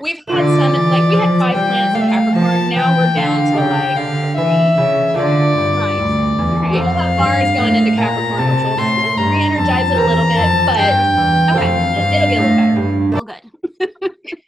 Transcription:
0.27 0.69 A3 soft
0.27 3.51 F4 soft
0.27 3.52 A4 soft
0.32 0.70 D3 medium
0.32 0.69 D3 medium
0.32 1.49 D5 medium
0.72 1.14 E3 medium
0.72 1.09 E3 medium
1.13 1.53 F3 medium
1.13 1.50 F3 medium
1.53 1.94 G3 medium
1.53 1.90 G3 medium
1.53 1.96 G5 medium
1.93 2.33 A3 medium
1.93 2.31 A3 medium
1.93 2.02 F5 medium
2.01 2.10 E5 medium
2.08 2.35 F5 medium
2.34 2.74 F3 medium
2.34 2.72 F3 soft
2.34 2.75 A5 medium
2.75 3.15 E3 medium
2.75 3.12 E3 soft
2.75 3.19 G5 medium
3.16 3.53 D3 medium
3.16 3.56 D3 medium
3.16 3.59 F5 medium
3.52 5.11 A3 soft
3.52 5.12 G4 soft
3.52 5.13 A4 soft
3.57 3.96 C#3 medium
3.57 3.93 C#3 soft
3.57 3.98 G5 medium
3.96 4.36 D3 medium
3.96 4.33 D3 soft
3.96 4.36 F5 medium
4.37 4.77 E3 medium
4.37 4.74 E3 medium
4.37 5.16 E5 medium
4.78 5.17 C#3 medium
4.78 5.14 C#3 medium
5.14 5.57 D3 medium
5.14 5.55 A3 soft
5.14 6.73 F4 soft
5.14 6.74 A4 medium
5.14 6.55 D5 medium
5.19 5.55 D3 medium
5.58 5.94 G2 soft
5.58 6.00 G2 medium
5.98 6.38 D2 medium
5.98 6.34 D2 soft
6.39 6.75 E2 medium
6.39 6.78 E2 medium
6.73 7.15 A3 soft
6.73 7.15 C4 soft
6.73 9.93 A4 soft
6.78 7.14 F2 medium
6.78 7.20 F2 medium
6.78 8.00 F5 medium
7.18 7.54 G2 medium
7.18 7.58 G2 medium
7.58 7.94 A2 medium
7.58 7.98 A2 medium
7.97 8.34 A#2 medium
7.97 8.40 A#2 medium
7.97 8.39 A#5 medium
8.38 8.74 C3 medium
8.38 8.78 C3 medium
8.38 8.79 A5 medium
8.77 9.14 A2 medium
8.77 9.18 A2 medium
8.77 9.19 C6 medium
9.18 9.57 G2 medium
9.18 9.54 G2 medium
9.18 9.57 A#5 medium
9.58 9.94 F2 medium
9.58 9.99 F2 medium
9.58 9.99 A5 medium
9.94 10.36 E2 medium
9.94 10.34 E2 medium
9.94 11.51 C4 medium
9.94 11.52 A#4 soft
9.94 10.38 A#5 medium
10.36 10.76 F2 medium
10.36 10.74 F2 medium
10.36 10.77 A5 loud
10.77 11.16 G2 medium
10.77 11.14 G2 medium
10.77 11.59 G5 medium
11.17 11.53 E2 medium
11.17 11.56 E2 medium
11.52 11.93 A3 medium
11.52 11.94 C4 medium
11.52 13.12 A4 medium
11.57 11.93 F2 medium
11.57 11.96 F2 medium
11.57 12.97 F5 medium
11.96 12.32 G2 medium
11.96 12.36 G2 medium
12.37 12.76 A2 medium
12.37 12.73 A2 medium
12.76 13.12 G2 medium
12.76 13.16 G2 medium
13.12 13.20 A3 medium
13.12 13.20 D4 medium
13.12 13.20 A4 medium
13.16 13.20 D5 loud

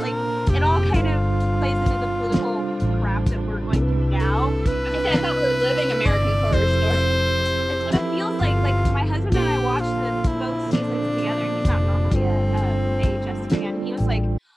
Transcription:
0.00 0.96 A#2 medium
0.00 0.91 C3 medium
0.00 0.91 A#3 medium
0.00 0.96 A#3 medium
0.00 3.69 C4 medium
0.00 0.91 D4 medium
0.00 0.93 D4 medium
0.00 0.91 F4 medium
0.00 0.51 A#4 loud
0.00 0.96 C5 medium
0.00 0.96 A5 medium
0.00 closed hi-hat medium
0.46 0.91 F1 loud
0.46 0.95 G4 medium
0.46 kick medium
0.46 closed hi-hat medium
0.92 2.31 G1 loud
0.92 6.49 C3 medium
0.92 2.14 G3 medium
0.92 6.49 G3 medium
0.92 2.15 D4 medium
0.92 6.49 D4 medium
0.92 3.70 F4 medium
0.92 2.15 F4 medium
0.92 3.23 F4 medium
0.92 2.16 A4 medium
0.92 kick medium
0.92 closed hi-hat medium
0.97 1.02 B4 medium
1.03 2.20 C5 medium
1.40 closed hi-hat medium
1.86 kick medium
1.86 closed hi-hat medium
2.31 3.53 G3 medium
2.31 3.54 D4 medium
2.31 3.55 F4 medium
2.31 3.55 A4 medium
2.31 snare loud
2.31 closed hi-hat medium
2.36 3.56 C5 medium
2.36 muted fingered electric bass stroke medium
2.80 3.70 A1 loud
2.80 closed hi-hat medium
3.26 kick medium
3.26 closed hi-hat medium
3.71 6.02 C2 loud
3.71 4.93 C3 medium
3.71 4.94 C4 medium
3.71 9.27 C4 medium
3.71 4.94 D4 medium
3.71 4.95 E4 medium
3.71 9.27 E5 medium
3.71 kick medium
3.71 closed hi-hat medium
3.76 3.81 A#4 medium
3.82 4.99 B4 loud
4.20 4.69 A4 medium
4.20 closed hi-hat medium
4.66 6.08 B4 loud
4.66 kick medium
4.66 closed hi-hat medium
5.10 6.32 C3 medium
5.10 6.33 C4 medium
5.10 6.34 D4 medium
5.10 6.34 E4 medium
5.10 closed hi-hat medium
5.14 6.35 B4 medium
5.14 snare loud
5.60 closed hi-hat medium
6.06 6.49 G1 medium
6.06 6.55 D5 loud
6.06 kick medium
6.06 closed hi-hat medium
6.50 7.88 F1 loud
6.50 7.72 F3 medium
6.50 9.29 F3 medium
6.50 7.73 C4 medium
6.50 7.73 E4 medium
6.50 9.28 G4 medium
6.50 7.74 G4 medium
6.50 12.06 A4 medium
6.50 7.74 A4 medium
6.50 7.92 C5 loud
6.50 kick loud
6.50 closed hi-hat medium
6.55 7.74 C5 medium
6.99 closed hi-hat medium
7.45 closed hi-hat medium
7.90 9.12 F3 medium
7.90 9.13 C4 medium
7.90 8.42 E4 loud
7.90 9.13 G4 medium
7.90 9.14 A4 medium
7.90 9.13 E5 medium
7.90 snare loud
7.90 closed hi-hat medium
7.95 9.15 B4 medium
7.95 muted fingered electric bass stroke soft
8.39 9.33 G1 loud
8.39 9.05 F4 loud
8.39 closed hi-hat medium
8.85 kick loud
8.85 closed hi-hat medium
9.32 11.61 A#1 loud
9.32 10.52 A#2 medium
9.32 14.38 D3 medium
9.32 14.38 F3 medium
9.32 10.53 A#3 medium
9.32 12.09 A#3 medium
9.32 12.08 C4 medium
9.32 9.39 C#4 medium
9.32 9.82 G4 loud
9.32 10.54 A4 medium
9.32 kick loud
9.32 closed hi-hat medium
9.36 10.55 C5 medium
9.40 10.57 D4 medium
9.78 10.29 F4 medium
9.78 closed hi-hat medium
10.24 10.72 E4 medium
10.24 kick medium
10.24 closed hi-hat medium
10.71 11.92 A#2 medium
10.71 11.93 A#3 medium
10.71 10.78 C4 medium
10.71 12.16 D4 loud
10.71 11.93 A4 medium
10.71 11.94 C5 medium
10.71 snare loud
10.71 closed hi-hat medium
10.79 11.96 D4 medium
11.18 closed hi-hat medium
11.65 12.08 F1 loud
11.65 kick loud
11.65 closed hi-hat medium
12.11 13.47 G1 loud
12.11 13.31 G3 medium
12.11 14.38 G3 medium
12.11 14.38 A3 medium
12.11 14.38 C4 medium
12.11 13.99 C4 medium
12.11 13.32 D4 medium
12.11 13.33 F4 medium
12.11 13.33 A4 medium
12.11 kick loud
12.11 closed hi-hat medium
12.16 12.20 B4 medium
12.22 13.37 C5 medium
12.57 closed hi-hat medium
13.03 kick medium
13.03 closed hi-hat medium
13.50 14.38 G3 medium
13.50 14.38 D4 medium
13.50 14.38 F4 medium
13.50 14.38 A4 medium
13.50 muted fingered electric bass stroke soft
13.50 snare loud
13.50 closed hi-hat medium
13.54 14.38 D5 medium
13.97 14.38 A1 loud
13.97 14.38 G5 medium
13.97 closed hi-hat medium

